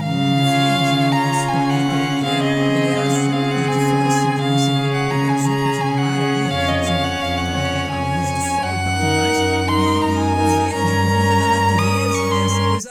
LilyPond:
<<
  \new Staff \with { instrumentName = "Violin" } { \time 3/4 \key des \major \tempo 4 = 84 f''4. bes''8 aes''16 ges''8. | f''16 ees''8. f''16 ges''16 f''16 ges''16 aes''4 | f''8. ges''16 bes''16 aes''16 bes''8 aes''16 ges''8. | f''16 ees''16 f''16 ges''16 f''16 ges''8. aes''4 |
ges''4. c'''8 bes''16 aes''8. | bes''4. ees'''8 des'''16 c'''8. | }
  \new Staff \with { instrumentName = "Violin" } { \time 3/4 \key des \major r8 f'4 f'4 f'8 | aes'8 aes'4 aes'4 aes'8 | r8 aes'4 aes'4 aes'8 | des''8 des''4 des''4 des''8 |
r8 bes'4 bes'4 bes'8 | bes'8 bes'4 bes'4 bes'8 | }
  \new Staff \with { instrumentName = "Viola" } { \time 3/4 \key des \major r8 des'4 des'4 des'8 | c'8 c'4 c'4 c'8 | r8 des'4 des'4 des'8 | des'8 des'4 des'4 des'8 |
r8 ees'4 ees'4 ees'8 | des'8 des'4 des'4 des'8 | }
  \new Staff \with { instrumentName = "Cello" } { \clef bass \time 3/4 \key des \major des4 des4 des4 | des4 des4 des4 | des4 des4 des4 | f,4 f,4 f,4 |
ges,4 ges,4 ges,4 | g,4 g,4 g,4 | }
>>